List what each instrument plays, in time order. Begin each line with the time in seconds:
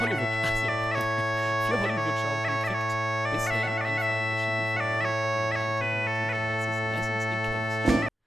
Already playing: bagpipes A2 A3
0.07 bagpipes B5
0.11 bagpipes F#5
0.18 bagpipes E5
0.68 bagpipes D5
0.91 bagpipes C#5 E5
1.71 bagpipes D5
1.85 bagpipes E5
1.90 bagpipes D5
1.97 bagpipes C#5
2.45 bagpipes C#5 E5
2.64 bagpipes D5 E5
2.74 bagpipes C#5
3.25 bagpipes D5
3.47 bagpipes E5 F#5
3.63 bagpipes F#5
3.68 bagpipes E5
3.78 bagpipes D5 F#5
3.85 bagpipes E5
3.98 bagpipes E5 F#5
4.77 bagpipes D5 F#5
5.01 bagpipes E5
5.05 bagpipes C#5
5.51 bagpipes E5
5.55 bagpipes C#5
5.81 bagpipes B4
6.07 bagpipes A4
6.29 bagpipes A4 B4
7.88 bagpipes D5, concert bass drum, snare
8.02 bagpipes E5